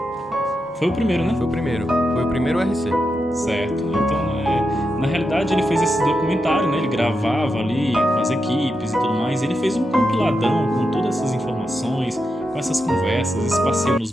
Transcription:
Already playing: C#2 F3 G#3 C#4 D#4 G#4 A#4 C5 C#5 G#5 A#5 C6
0.32 C#5 C#6
0.89 E2
1.15 B2
1.41 E3
1.66 G#3
1.89 B3 D#5 D#6
2.16 E4
2.42 B3
2.66 G#4
2.91 E4 B4 B5
3.17 B3
3.43 G#3
3.70 E3
3.94 C#2 C#5 C#6
4.21 G#2
4.46 E3 G#4 G#5
4.74 G#3
5.01 C#4
5.27 D#4
5.50 E4 G#4 G#5
5.75 D#4 A4 A5
6.00 E4 B4 B5
6.27 D#4
6.48 C#4 C#5 C#6
6.74 G#3
6.98 G#2
7.23 D#3
7.47 F#3
7.72 B3
7.94 F#3 D#5 D#6
8.21 D#4
8.46 F#4
8.70 D#4
8.93 F#4 B4 B5
9.22 D#4
9.47 B3
9.72 F#3
9.94 A2 C5 C6
10.20 E3
10.44 A3 G#4 G#5
10.71 C4
10.94 F#4
11.18 E4
11.43 F#4
11.68 C4
11.93 F#4
12.16 E4
12.41 F#4
12.66 C4
12.88 F#2 A#4 A#5
13.13 C#3
13.38 G#3
13.51 D#5 D#6
13.62 A#3
13.86 C#4 C#5 C#6

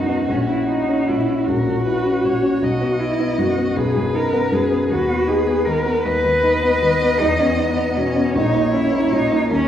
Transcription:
Already playing: B1 F#2 B3 D#4 F#4
0.08 B3
0.27 A#1 C#4
0.48 C#4 E4
0.68 D#4 E4
0.89 C#4
1.07 A#2 E4
1.28 C#4
1.47 A#1 F#4 A#4
1.67 A#2
1.85 E4 B4
2.06 C#4
2.24 A#2 C#5
2.43 C#4
2.62 B1 F#4 D#5
2.81 B3
3.00 D#4 E4
3.19 B3
3.38 F#2 F#4
3.58 B3
3.76 B1 G#4 B4
3.96 F#2
4.14 D#4 A#4
4.33 B3
4.52 F#2 G#4
4.71 B3
4.89 D#2 F#4 B4
5.09 B3
5.27 D#4 G#4
5.47 B3
5.65 D#3 A#4
5.86 B3
6.03 D#2 B4 D#5
6.24 D#3
6.43 D#4
6.63 B3
6.82 D#3
7.02 B3
7.20 E2 D#4
7.40 B3 C#4
7.58 B3 D#4
7.77 B3
7.96 B2 C#4
8.16 B3
8.35 A#1 D#4 C#5
8.54 A#3
8.73 C#4 E4
8.92 A#3
9.11 A#2 D#4
9.31 A#3
9.50 D#2 C#4 A#4

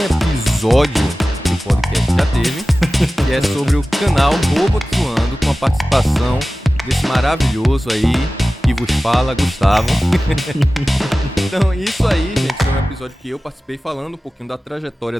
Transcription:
0.10 D#2, shaker
0.21 kick, snare, shaker
0.36 shaker
0.46 A#1, open hi-hat, shaker
0.61 shaker
0.71 A#1, kick, shaker
0.85 finger snap, shaker
0.95 D2, snare, open hi-hat, shaker
1.10 shaker
1.20 kick, snare, shaker
1.35 shaker
1.45 F2, open hi-hat, shaker
1.59 shaker
1.70 A#1, kick, shaker
1.83 F1, finger snap, shaker
1.95 A#1, open hi-hat, shaker
2.08 F2, shaker
2.19 kick, snare, shaker
2.33 A#1, shaker
2.44 open hi-hat, shaker
2.59 shaker
2.69 kick, shaker
2.83 finger snap, shaker
2.94 C2, open hi-hat, shaker
3.08 shaker
3.18 kick, snare, shaker
3.33 shaker
3.44 G2, open hi-hat, shaker
3.58 shaker
3.68 kick, shaker
3.83 shaker
3.93 snare, open hi-hat, shaker
4.06 F1, shaker
4.18 kick, snare, shaker
4.31 snare, shaker
4.43 F2, open hi-hat, shaker
4.56 snare, shaker
4.67 G1, kick
4.81 finger snap
4.92 A#1, open hi-hat
5.17 kick, snare
5.42 D2, open hi-hat
5.67 G1, kick
5.80 F1, finger snap
5.91 G1, open hi-hat
6.05 D2
6.16 kick, snare
6.30 G1
6.41 open hi-hat
6.66 kick
6.80 finger snap
6.91 F1, open hi-hat
7.04 snare
7.15 kick, snare
7.40 C2, open hi-hat
7.65 kick
7.90 open hi-hat
8.03 D#2
8.14 kick, snare
8.40 A#1, open hi-hat
8.64 A#1, kick
8.78 finger snap
8.89 D2, open hi-hat
9.13 kick, snare
9.38 F2, open hi-hat
9.63 A#1, kick
9.77 F1, finger snap
9.88 A#1, open hi-hat
10.02 F2
10.12 kick, snare
10.26 A#1
10.38 open hi-hat
10.62 kick
10.76 finger snap
10.87 C2, open hi-hat
11.00 snare
11.12 kick, snare
11.37 G2, open hi-hat
11.62 kick
11.87 open hi-hat
12.00 A#1
12.11 kick, snare
12.36 C3, open hi-hat
12.50 finger snap
12.61 G1, kick, clap, floor tom

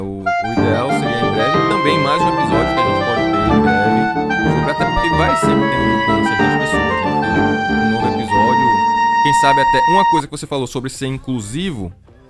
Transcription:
0.26 F5
0.44 G5
0.57 G1 G2 D3 G3 A#3 G4 G5
0.73 D#5
0.89 D2 D3 G3 A#3 G4 F5
1.05 D5
1.22 G1 G2 D3 G3 A#3 G4 D5
1.39 D#5
1.54 C2 C3 D#3 G3 C4 G4 C6
1.70 C5
1.86 G1 G2 D#3 G3 C4 G4
2.18 C2 C3 D#3 G3 C4 G4 A5
2.37 A1 D5
2.44 A#1
2.48 B1 C2 C3 E3 G3 C4
2.52 G4 E5 G5
2.77 C5
2.84 G1 G2 E3 G3 C4 G4
3.01 D5
3.16 C2 C3 E3 G3 C4 G4 E5
3.33 B1 E5
3.38 B1 C2
3.43 C2 C#2
3.47 C#2 D2 D3 F#3 A3 F#4 D5 A5
3.66 F#5
3.82 A1 A2 D3 F#3 A3 F#4
4.14 D2 D3 F#3 A3 F#4 F#5
4.30 G5
4.34 C2 C#2
4.39 C#2
4.43 D2 D#2 D#3 G3 A#3 F4
4.47 A#5
4.63 D#5
4.78 A#1 A#2 D#3 G3 A#3 F4 F5
4.96 D5
5.10 D#2 D#3 G3 A#3 F4 D5
5.28 E5
5.42 C#2 C#3 G3 A3 E4 B5
5.61 C#5
5.75 C#2 C#3 G3 A3 E4
6.07 C#2 C#3 G3 A3 E4 E5
6.26 G5
6.39 D2 D3 G3 A#3 G4 A#5
6.59 D#5
6.72 D2 D3 G3 A#3 G4 D5
6.90 C5
7.03 D2 D3 A3 C4 F#4 D5 A5
7.22 E1 E2 G5
7.27 F1 F2
7.32 F#1 G1 F#2 D3 G5
7.36 G1 G2 A3 A#3 G4
7.67 D2 D3 A3 A#3 G4
8.00 G1 G2 D3 A3 A#3 G4 A5
8.16 G5
8.31 G1 G2 A3 A#3 G4 A#5

